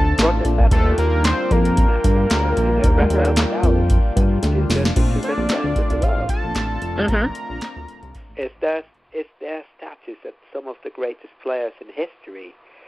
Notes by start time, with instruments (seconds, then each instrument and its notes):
Already playing: analog synth bass D2, analog polysynth A3 C4 D4 F4, brass ensemble D4 D5 A5, analog synth lead A5
0.18 analog synth bass A1, snare, clap, closed hi-hat
0.45 analog synth bass A#1, closed hi-hat
0.60 kick
0.71 analog synth bass D#2, analog polysynth G3 A#3 D4 F4, brass ensemble F4 G5, analog synth lead A4, kick, closed hi-hat
0.98 analog synth bass D#2, analog synth lead A#4, closed hi-hat
1.24 analog synth lead C5, snare, clap, closed hi-hat
1.51 analog synth bass F2, analog synth lead A#4, kick, closed hi-hat
1.65 closed hi-hat
1.77 kick, closed hi-hat
2.04 analog synth bass G2, kick, closed hi-hat
2.30 analog synth bass D2, snare, clap, closed hi-hat
2.57 analog synth bass A#1, closed hi-hat
2.84 analog synth bass D#2, kick, closed hi-hat
3.10 analog synth bass D#2, closed hi-hat
3.25 closed hi-hat
3.36 snare, clap, closed hi-hat
3.63 analog synth bass F2, kick, closed hi-hat
3.90 kick, closed hi-hat
4.16 analog synth bass G2, kick, closed hi-hat
4.43 analog synth bass D2, snare, closed hi-hat
4.70 analog synth bass F1, snare, open hi-hat
4.85 snare
4.95 analog synth bass A#1, analog polysynth A3 C4 D4 F4, brass ensemble D4 C5 F5, kick, closed hi-hat, crash
5.23 analog synth lead D5, closed hi-hat
5.37 analog synth bass A#1
5.49 snare, clap, closed hi-hat
5.64 analog synth bass D2
5.76 kick, closed hi-hat
5.90 analog synth bass C2, closed hi-hat
6.02 analog synth lead F5, kick, closed hi-hat
6.17 analog synth bass A1
6.29 analog synth lead A5, kick, closed hi-hat
6.44 analog synth bass A#1
6.55 analog synth bass A1, snare, clap, closed hi-hat
6.82 analog synth bass F1, closed hi-hat
7.08 analog synth bass A#1, brass ensemble D5, analog synth lead A#5, kick, closed hi-hat
7.35 closed hi-hat
7.50 analog synth bass A#1
7.61 snare, clap, closed hi-hat
7.76 analog synth bass D2
7.88 closed hi-hat
8.03 analog synth bass C2, closed hi-hat
8.15 kick, closed hi-hat
8.30 analog synth bass A1
8.41 kick, closed hi-hat
8.56 analog synth bass A#1
8.67 analog synth bass A1, snare, clap, closed hi-hat
8.94 analog synth bass F1, closed hi-hat
9.10 kick